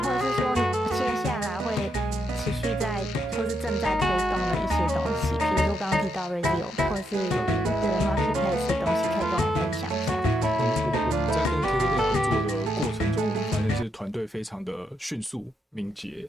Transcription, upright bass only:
\new Staff \with { instrumentName = "Upright bass" } { \clef bass \time 4/4 \key gis \minor \tempo 4 = 174 b,,4. fis,4 fis,8 e,4~ | e,4. b,,4. ais,,4~ | ais,,4. dis,4. gis,,4~ | gis,,4. dis,4. dis,4 |
dis,8 r8 dis,8 r4 gis,,8 r8 gis,,8 | \key cis \minor r4. gis,,4. cis,4~ | cis,4. eis,4 e,8 fis,4~ | fis,4. a,4. d,4~ |
d,4. g,,4. a,,4~ | a,,4. a,4. gis,4 | }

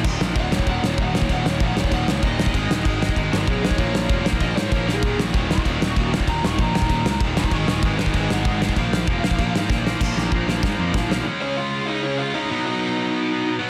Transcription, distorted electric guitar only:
\new Staff \with { instrumentName = "Distorted electric guitar" } { \clef bass \time 4/4 \key ees \minor \tempo 4 = 193 <ees, bes, ees>4 <ees, bes, ees>8 <ees, bes, ees>8 <ees, bes, ees>4 <ees, bes, ees>8 <ees, bes, ees>8 | <ees, bes, ees>4 <ees, bes, ees>8 <ees, bes, ees>8 <ees, bes, ees>4 <ees, bes, ees>8 <ees, bes, ees>8 | <aes, ees aes>4 <aes, ees aes>8 <aes, ees aes>8 <aes, ees aes>4 <aes, ees aes>8 <aes, ees aes>8 | <bes, f bes>4 <bes, f bes>8 <bes, f bes>8 <bes, f bes>4 <bes, f bes>8 <bes, f bes>8 |
<ees, bes, ees>4 <ees, bes, ees>8 <ees, bes, ees>8 <ees, bes, ees>4 <ees, bes, ees>8 <ees, bes, ees>8 | <ees, bes, ees>4 <ees, bes, ees>8 <ees, bes, ees>8 <ees, bes, ees>4 <ees, bes, ees>8 <ees, bes, ees>8 | <aes, ees aes>4 <aes, ees aes>8 <aes, ees aes>8 <aes, ees aes>4 <aes, ees aes>8 <aes, ees aes>8 | <bes, f bes>4 <bes, f bes>8 <bes, f bes>8 <bes, f bes>4 <bes, f bes>8 <bes, f bes>8 |
<bes, f bes>8 <bes, f bes>8 <bes, f bes>8 <bes, f bes>8 <bes, f bes>8 <bes, f bes>8 <bes, f bes>8 <bes, f bes>8 | <des aes des'>2.~ <des aes des'>8 <des aes des'>8 | <b, fis b>2.~ <b, fis b>8 <b, fis b>8 | }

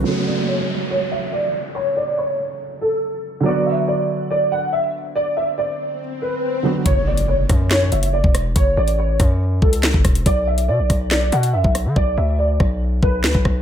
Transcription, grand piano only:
\new Staff \with { instrumentName = "Grand piano" } { \time 4/4 \key fis \minor \tempo 4 = 141 cis''8 d''8 cis''4 cis''8 e''8 d''8 r8 | cis''8 d''8 cis''4 r8 a'4. | d''8 e''8 d''4 d''8 fis''8 e''8 r8 | d''8 e''8 d''4 r8 b'4. |
cis''8 d''8 cis''4 cis''8 e''8 d''8 r8 | cis''8 d''8 cis''4 r8 a'4. | d''8 e''8 d''4 d''8 fis''8 e''8 r8 | d''8 e''8 d''4 r8 b'4. | }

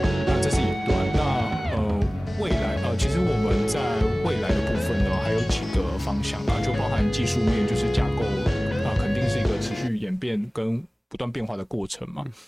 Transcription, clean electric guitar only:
\new Staff \with { instrumentName = "Clean electric guitar" } { \time 4/4 \key fis \minor \tempo 4 = 121 r1 | fis,8 a8 cis'8 a8 cis'8 fis'8 cis'8 fis'8 | fis,8 a8 cis'8 a8 b16 cis'16 e'16 fis'16 b16 cis'16 cis8 | cis8 gis8 b8 gis8 b8 eis'8 b8 eis'8 |
cis8 gis8 b8 gis8 b8 eis'8 b8 eis'8 | }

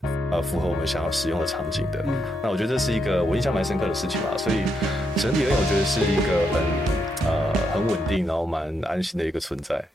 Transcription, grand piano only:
<<
  \new Staff \with { instrumentName = "Grand piano" } { \time 4/4 \key des \lydian \tempo 4 = 88 <ees' f' des''>8. r16 <ees' f' des''>8 <ees' f' des''>8 <ees' f' des''>8. r16 <ees' f' des''>8. r16 | <ees' f' ees''>8. r16 <ees' f' g'>8 <ees' f' des''>8 <ees' f' g'>8. r16 <ees' f' des''>8. r16 | <ees' f' des''>8. r16 <ees' f' ees''>8. r16 <ees' f' des''>8. r16 <ees' f' des''>8. r16 | }
  \new Staff \with { instrumentName = "Grand piano" } { \clef bass \time 4/4 \key des \lydian des4. r2 r8 | des4. r2 r8 | des4. r2 r8 | }
>>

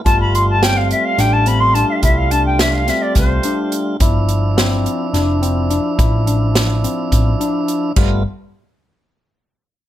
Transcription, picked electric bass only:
\new Staff \with { instrumentName = "Picked electric bass" } { \clef bass \time 7/8 \key d \dorian \tempo 4 = 106 g,,2 a,,4. | c,2 c,8 r4 | g,,2 f,,4. | a,,2 a,,8 r4 |
g,,8 r2. | }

